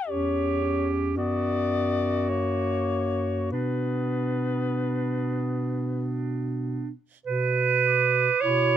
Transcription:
0.08 bass clarinet E2, clarinet C#4 G4, soprano saxophone C#5
0.62 clarinet C#4
1.16 bass clarinet F#2, clarinet B3 F#4, soprano saxophone D5
2.29 clarinet A#3, soprano saxophone C#5
3.52 bass clarinet B2, clarinet B3 D4, soprano saxophone B4
7.26 bass clarinet B2, clarinet B4
7.85 soprano saxophone D6
8.41 bass clarinet B2, clarinet E4 C#5

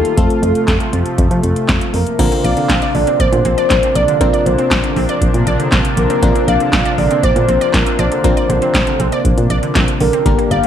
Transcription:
Already playing: analog synth pad D#3 G3 A#3 F4, fm electric piano A#3 D#4 F4 G4, soft synth lead A4
0.05 closed hi-hat
0.17 fm bass F2, analog synth pad C3 F3 A3, fm electric piano A3 C4 F4 A4, kick, closed hi-hat
0.30 closed hi-hat
0.43 fm bass F2, closed hi-hat
0.55 closed hi-hat
0.68 fm bass F2, kick, snare, clap, closed hi-hat
0.80 closed hi-hat
0.93 fm bass F2, closed hi-hat
1.06 closed hi-hat
1.18 fm bass F2, kick, closed hi-hat
1.31 fm bass F3, closed hi-hat
1.43 fm bass F2, closed hi-hat
1.56 closed hi-hat
1.69 fm bass F2, kick, snare, clap, closed hi-hat
1.81 closed hi-hat
1.94 fm bass F2, soft synth lead A#4, open hi-hat
2.07 closed hi-hat
2.19 fm bass A#1, analog synth pad C3 F3 A#3 D4, synth pluck D3, fm electric piano C4 D4 F4 A#4, kick, closed hi-hat, crash
2.32 synth pluck C4, closed hi-hat
2.44 fm bass A#1, synth pluck D5, soft synth lead F5, closed hi-hat
2.57 synth pluck D3, closed hi-hat
2.69 fm bass A#1, synth pluck C4, kick, snare, clap, closed hi-hat
2.82 synth pluck D5, closed hi-hat
2.95 fm bass A#1, synth pluck D3, soft synth lead D5, open hi-hat
3.07 synth pluck C4, closed hi-hat
3.20 fm bass A#1, soft synth lead C5, synth pluck D5, kick, closed hi-hat
3.33 fm bass A#2, synth pluck D3, closed hi-hat
3.45 fm bass A#1, synth pluck C4, closed hi-hat
3.58 synth pluck D5, closed hi-hat
3.70 fm bass A#1, soft synth lead C5, kick, snare, clap, closed hi-hat
3.83 synth pluck C4, closed hi-hat
3.95 fm bass A#1, synth pluck D5, soft synth lead D5, closed hi-hat
4.08 synth pluck D3, closed hi-hat
4.21 fm bass A#1, synth pluck C4, fm electric piano C4 D4 F4 A#4, soft synth lead D5, kick, closed hi-hat
4.33 synth pluck D5, closed hi-hat
4.46 fm bass A#1, synth pluck D3, soft synth lead C5, closed hi-hat
4.59 synth pluck C4, closed hi-hat
4.71 fm bass A#1, kick, snare, clap, closed hi-hat
4.84 synth pluck D3, closed hi-hat
4.96 fm bass A#1, synth pluck C4, open hi-hat
5.09 synth pluck D5, closed hi-hat
5.22 fm bass A#1, kick, closed hi-hat
5.34 fm bass A#2, closed hi-hat
5.47 fm bass A#1, synth pluck D5, closed hi-hat
5.59 synth pluck D3, closed hi-hat
5.72 fm bass A#1, synth pluck C4, kick, snare, clap, closed hi-hat
5.85 closed hi-hat
5.97 fm bass A#1, synth pluck D3, soft synth lead A#4, closed hi-hat
6.10 synth pluck C4, closed hi-hat
6.22 fm bass A#1, synth pluck D3, fm electric piano C4 D4 F4 A#4, kick, closed hi-hat
6.35 synth pluck C4, closed hi-hat
6.48 fm bass A#1, synth pluck D5, soft synth lead F5, closed hi-hat
6.60 synth pluck D3, closed hi-hat
6.73 fm bass A#1, synth pluck C4, kick, snare, clap, closed hi-hat
6.85 synth pluck D5, closed hi-hat
6.98 fm bass A#1, synth pluck D3, soft synth lead D5, open hi-hat
7.11 synth pluck C4, closed hi-hat
7.23 fm bass A#1, soft synth lead C5, synth pluck D5, kick, closed hi-hat
7.36 fm bass A#2, synth pluck D3, closed hi-hat
7.48 fm bass A#1, synth pluck C4, closed hi-hat
7.61 synth pluck D5, closed hi-hat
7.74 fm bass A#1, soft synth lead A#4, kick, snare, clap, closed hi-hat
7.86 synth pluck C4, closed hi-hat
7.99 fm bass A#1, soft synth lead C5, synth pluck D5, closed hi-hat
8.12 synth pluck D3, closed hi-hat
8.24 fm bass A#1, fm electric piano C4 D4 F4 A#4, synth pluck C4, kick, closed hi-hat
8.37 synth pluck D5, closed hi-hat
8.49 fm bass A#1, synth pluck D3, soft synth lead C5, closed hi-hat
8.62 synth pluck C4, closed hi-hat
8.74 fm bass A#1, kick, snare, clap, closed hi-hat
8.87 synth pluck D3, closed hi-hat
9.00 fm bass A#1, synth pluck C4, closed hi-hat
9.12 synth pluck D5, closed hi-hat
9.25 fm bass A#1, kick, closed hi-hat
9.38 fm bass A#2, closed hi-hat
9.50 fm bass A#1, synth pluck D5, closed hi-hat
9.63 synth pluck D3, closed hi-hat
9.75 fm bass A#1, synth pluck C4, kick, snare, clap, closed hi-hat
9.88 closed hi-hat
10.00 fm bass A#1, synth pluck D3, soft synth lead A#4, open hi-hat
10.13 synth pluck C4, closed hi-hat
10.26 fm bass G1, synth pluck D3, analog synth pad D3 G3 A#3 G4, fm electric piano A#3 D4 G4 A#4, kick, closed hi-hat
10.38 synth pluck A#3, closed hi-hat
10.51 fm bass G1, synth pluck D5, soft synth lead F5, closed hi-hat
10.64 closed hi-hat

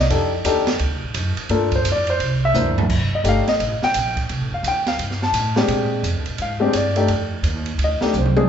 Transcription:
0.00 grand piano D#5
0.10 upright bass F2, grand piano D4 D#4 G4 A4, ride
0.45 upright bass D#2, grand piano D4 D#4 G4 A4, hi-hat pedal, ride
0.67 snare, ride
0.79 upright bass D2, ride
0.91 upright bass C2
1.03 upright bass A1
1.14 upright bass F#2, hi-hat pedal, ride
1.37 muted upright bass stroke, ride
1.49 upright bass G2, grand piano A#3 D4 F4 A4, ride
1.72 grand piano C5, kick, ride
1.84 upright bass F2, hi-hat pedal, ride
1.92 grand piano D5
2.07 grand piano C5, ride
2.20 upright bass C2, ride
2.45 grand piano E5
2.54 upright bass D2, grand piano A#3 D4 E4 C5, floor tom, hi-hat pedal
2.66 floor tom
2.78 floor tom
2.89 upright bass F1, kick, crash
3.12 grand piano D#5, muted upright bass stroke
3.24 upright bass G1, grand piano A3 D4 D#4 G4, hi-hat pedal, ride
3.29 grand piano F5
3.47 grand piano D#5, snare, ride
3.60 upright bass A1, ride
3.82 grand piano G5, muted upright bass stroke, snare
3.94 upright bass A#1, hi-hat pedal, ride
4.17 kick, ride
4.29 upright bass C2, ride
4.40 upright bass A1
4.52 upright bass F1, grand piano F5
4.63 upright bass D2, hi-hat pedal, ride
4.68 grand piano G5
4.86 grand piano F5, snare, ride
4.98 upright bass G2, ride
5.11 snare
5.22 grand piano A5, snare
5.32 upright bass A2, hi-hat pedal, ride
5.56 grand piano G#3 C4 D4 G4, snare
5.68 upright bass A#2, ride
6.03 upright bass F2, hi-hat pedal, ride
6.16 upright bass D2
6.26 upright bass A#1, ride
6.38 upright bass G#2, grand piano F5, ride
6.60 grand piano G#3 C4 D4 G4
6.72 upright bass G2, grand piano C#5, hi-hat pedal, ride
6.77 grand piano D5
6.96 grand piano A3 D4 D#4 G4, ride
7.08 upright bass F2, ride
7.43 upright bass D#2, hi-hat pedal, ride
7.66 ride
7.78 upright bass D2, ride
7.84 grand piano D#5
8.01 grand piano A3 D4 D#4 G4, snare
8.13 upright bass C2, hi-hat pedal, high tom
8.18 grand piano C5
8.26 high tom
8.37 grand piano G#3 C4 D4 G#4, high tom

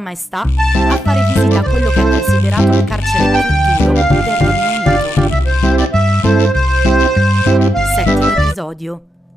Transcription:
0.44 fingered electric bass C2, high conga, long guiro
0.59 accordion A5
0.74 transistor combo organ C4 E4 G4, high conga, short guiro
0.89 accordion G5, short guiro
1.05 fingered electric bass G2, accordion E5, high conga, long guiro
1.35 fingered electric bass G2, transistor combo organ C4 E4 A4, accordion C5, high conga, short guiro
1.51 accordion D5, short guiro
1.62 accordion C5 D5
1.66 fingered electric bass C2, high conga, long guiro
1.81 accordion C5
1.96 transistor combo organ C4 E4 A4, high conga, short guiro
2.12 short guiro
2.27 fingered electric bass G2, high conga, long guiro
2.57 fingered electric bass G2, transistor combo organ C4 E4 G4, high conga, short guiro
2.73 short guiro
2.88 fingered electric bass G1, high conga, long guiro
3.03 accordion A5
3.18 transistor combo organ B3 D4 G4, high conga, short guiro
3.34 accordion G5, short guiro
3.49 fingered electric bass D2, high conga, long guiro
3.79 fingered electric bass D2, transistor combo organ B3 D4 G4, high conga, short guiro
3.96 accordion F5, short guiro
4.10 fingered electric bass G1, transistor combo organ D4 F4 G4, low conga, long guiro
4.40 fingered electric bass G1, transistor combo organ D4 F4 G4, low conga, long guiro
4.86 fingered electric bass G1, transistor combo organ D4 F4 G4, accordion D5, low conga, long guiro
5.17 fingered electric bass G1, transistor combo organ D4 F4 G4, accordion D5, low conga, long guiro
5.31 fingered electric bass C2, accordion E5, high conga, long guiro
5.46 accordion C5
5.63 transistor combo organ C4 E4 G4, high conga, short guiro
5.77 accordion D5, short guiro
5.93 fingered electric bass G2, accordion E5, high conga, long guiro
6.23 fingered electric bass G2, transistor combo organ C4 E4 A4, accordion C5, high conga, short guiro
6.40 short guiro
6.53 fingered electric bass C2, accordion C5, high conga, long guiro
6.85 transistor combo organ C4 E4 G4, high conga, short guiro
7.00 short guiro
7.15 fingered electric bass G2, high conga, long guiro
7.46 fingered electric bass G2, transistor combo organ C4 E4 G4, high conga, short guiro
7.61 short guiro
7.75 fingered electric bass G1, accordion F5, high conga, long guiro
8.06 transistor combo organ B3 D4 G4, accordion E5, high conga, short guiro
8.21 accordion E5, short guiro
8.36 fingered electric bass D2, accordion D5, high conga, long guiro

